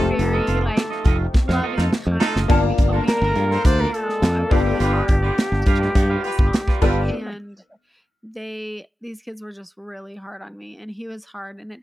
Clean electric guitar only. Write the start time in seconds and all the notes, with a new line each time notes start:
0.05 muted clean electric guitar stroke
0.19 muted clean electric guitar stroke
0.33 F4 A4 D#5
0.47 F4 A4 F5
0.62 muted clean electric guitar stroke
0.76 muted clean electric guitar stroke
0.90 F4 A4 D#5
1.04 F4 A4 D#5
1.19 muted clean electric guitar stroke
1.34 muted clean electric guitar stroke
1.48 F4 A4 F5
1.62 F4 A4 D#5
1.77 muted clean electric guitar stroke
1.91 muted clean electric guitar stroke
2.05 muted clean electric guitar stroke
2.20 F4 A4 D#5
2.34 F4 A4 D#5
2.49 A#3 F4 A4
2.63 muted clean electric guitar stroke
2.78 muted clean electric guitar stroke
2.93 A#3 F4 A4
3.07 muted clean electric guitar stroke
3.21 muted clean electric guitar stroke
3.35 A#3 F4 A4
3.49 A#3 F4 A4
3.64 muted clean electric guitar stroke
3.78 A#3 F4 A4
4.07 muted clean electric guitar stroke
4.22 muted clean electric guitar stroke
4.36 muted clean electric guitar stroke
4.50 F4 B4 D5
4.65 F4 B4 D5
4.79 F4 B4 D5
4.94 muted clean electric guitar stroke
5.08 muted clean electric guitar stroke
5.23 F4 B4 D5
5.37 muted clean electric guitar stroke
5.52 muted clean electric guitar stroke
5.67 F4 B4 F5
5.81 F4 B4 D5
6.10 F4 B4 F5
6.24 muted clean electric guitar stroke
6.39 muted clean electric guitar stroke
6.54 muted clean electric guitar stroke
6.67 F4 B4 D5
6.82 F4 B4 D5